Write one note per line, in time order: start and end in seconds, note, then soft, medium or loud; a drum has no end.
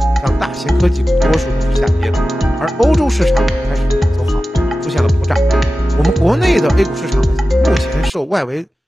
0.00 0.18 A#1 medium
0.00 0.25 C3 medium
0.00 0.26 F3 medium
0.00 0.26 A#3 medium
0.00 0.28 D#4 medium
0.00 0.25 G#4 loud
0.00 0.29 G5 medium
0.00 0.15 G#5 medium
0.00 cabasa medium
0.16 closed hi-hat soft
0.16 cabasa soft
0.16 low woodblock medium
0.25 0.36 F1 medium
0.25 1.18 C3 medium
0.25 1.18 F3 medium
0.25 1.19 A#3 medium
0.25 0.41 D#4 medium
0.25 1.19 D#4 medium
0.25 kick medium
0.25 closed hi-hat medium
0.25 cabasa soft
0.29 1.20 G#4 medium
0.43 cabasa soft
0.54 cabasa medium
0.69 1.08 C2 medium
0.69 0.80 F4 medium
0.69 closed hi-hat soft
0.69 cabasa soft
0.69 low woodblock medium
0.80 kick loud
0.80 closed hi-hat medium
0.80 cabasa soft
0.96 closed hi-hat soft
0.96 cabasa soft
1.06 1.40 F1 medium
1.06 1.32 C5 medium
1.06 cabasa medium
1.20 2.11 C3 medium
1.20 2.11 F3 medium
1.20 2.12 A#3 medium
1.20 2.12 D#4 medium
1.20 closed hi-hat soft
1.20 cabasa soft
1.24 2.13 G#4 loud
1.33 finger snap medium
1.33 kick loud
1.33 closed hi-hat medium
1.33 cabasa soft
1.33 low woodblock medium
1.49 1.80 F1 medium
1.49 cabasa soft
1.61 cabasa medium
1.75 1.87 G#4 loud
1.75 closed hi-hat soft
1.75 cabasa soft
1.87 2.15 F2 loud
1.87 kick loud
1.87 closed hi-hat medium
1.87 cabasa soft
2.03 cabasa soft
2.03 low woodblock medium
2.13 2.23 D#1 medium
2.13 2.37 C3 medium
2.13 2.38 F3 medium
2.13 2.38 A#3 medium
2.13 2.40 D#4 loud
2.13 2.38 D#4 medium
2.13 2.39 G#4 medium
2.13 cabasa medium
2.30 closed hi-hat soft
2.30 cabasa soft
2.39 2.51 F1 loud
2.39 3.32 C3 medium
2.39 3.32 F3 medium
2.39 3.33 A#3 medium
2.39 3.33 D#4 medium
2.39 2.56 D#4 medium
2.39 3.34 G5 medium
2.39 kick loud
2.39 closed hi-hat medium
2.39 cabasa soft
2.57 cabasa soft
2.68 cabasa medium
2.68 low woodblock medium
2.83 3.22 C2 medium
2.83 2.94 F4 medium
2.83 closed hi-hat soft
2.83 cabasa soft
2.94 kick medium
2.94 closed hi-hat medium
2.94 cabasa soft
3.10 closed hi-hat soft
3.10 cabasa soft
3.21 3.54 F1 medium
3.21 3.47 C5 loud
3.21 cabasa medium
3.35 4.52 C3 medium
3.35 4.52 F3 medium
3.35 4.53 A#3 medium
3.35 4.53 D#4 medium
3.35 4.54 G#4 loud
3.35 closed hi-hat soft
3.35 cabasa soft
3.35 low woodblock medium
3.48 finger snap medium
3.48 kick loud
3.48 closed hi-hat medium
3.48 cabasa soft
3.63 3.95 F1 medium
3.63 cabasa soft
3.75 cabasa medium
3.90 4.01 G#4 loud
3.90 closed hi-hat soft
3.90 cabasa soft
4.02 4.30 F2 medium
4.02 kick loud
4.02 closed hi-hat medium
4.02 cabasa soft
4.02 low woodblock medium
4.18 cabasa soft
4.28 4.38 D#1 medium
4.28 4.54 D#4 loud
4.28 cabasa medium
4.44 closed hi-hat soft
4.44 cabasa soft
4.53 4.65 A#1 loud
4.53 5.47 C3 medium
4.53 5.47 F3 medium
4.53 5.48 A#3 medium
4.53 5.48 D#4 medium
4.53 4.70 F4 medium
4.53 kick medium
4.53 closed hi-hat medium
4.53 cabasa soft
4.57 5.49 G#4 medium
4.71 cabasa soft
4.71 low woodblock medium
4.83 cabasa medium
4.97 5.37 F2 medium
4.97 5.08 G#4 medium
4.97 closed hi-hat soft
4.97 cabasa soft
5.09 kick loud
5.09 closed hi-hat medium
5.09 cabasa soft
5.24 closed hi-hat soft
5.24 cabasa soft
5.35 5.68 A#1 medium
5.35 5.61 C#5 loud
5.35 cabasa medium
5.35 low woodblock medium
5.49 6.39 C3 loud
5.49 6.40 F3 medium
5.49 6.40 A#3 medium
5.49 6.41 D#4 medium
5.49 closed hi-hat soft
5.49 cabasa soft
5.53 6.41 G#4 loud
5.62 5.77 C#5 medium
5.62 finger snap medium
5.62 kick loud
5.62 closed hi-hat medium
5.62 cabasa soft
5.78 6.09 A#1 medium
5.78 cabasa soft
5.90 cabasa medium
6.05 6.16 A#4 loud
6.05 closed hi-hat soft
6.05 cabasa soft
6.05 low woodblock medium
6.16 6.44 A#2 medium
6.16 kick loud
6.16 closed hi-hat medium
6.16 cabasa soft
6.32 cabasa soft
6.42 6.52 G#1 medium
6.42 6.66 C3 medium
6.42 6.67 F3 medium
6.42 6.67 A#3 medium
6.42 6.67 D#4 medium
6.42 6.69 F4 loud
6.42 6.68 G#4 medium
6.42 cabasa medium
6.59 closed hi-hat soft
6.59 cabasa soft
6.67 6.79 C2 medium
6.67 7.61 C3 medium
6.67 7.61 F3 medium
6.67 7.62 A#3 medium
6.67 6.84 D#4 medium
6.67 7.62 D#4 medium
6.67 7.63 F4 medium
6.67 kick loud
6.67 closed hi-hat medium
6.67 cabasa soft
6.67 low woodblock medium
6.85 closed hi-hat soft
6.85 cabasa soft
6.97 cabasa medium
7.12 7.51 G1 medium
7.12 7.23 G4 medium
7.12 closed hi-hat soft
7.12 cabasa soft
7.23 kick medium
7.23 closed hi-hat medium
7.23 cabasa soft
7.39 closed hi-hat soft
7.39 cabasa soft
7.39 low woodblock medium
7.50 7.83 C2 medium
7.50 7.76 C5 loud
7.50 cabasa medium
7.64 8.10 C3 medium
7.64 8.10 F3 medium
7.64 8.10 A#3 medium
7.64 8.10 D#4 medium
7.64 8.10 G4 loud
7.64 closed hi-hat soft
7.64 cabasa soft
7.77 finger snap medium
7.77 kick loud
7.77 closed hi-hat medium
7.77 cabasa soft
7.92 8.10 G1 medium
7.92 closed hi-hat soft
7.92 cabasa soft
8.03 cabasa medium
8.03 low woodblock medium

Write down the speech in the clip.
像大型科技股多数都是下跌的，而欧洲市场呢开始走好，出现了普涨。我们国内的 A 股市场呢，目前受外围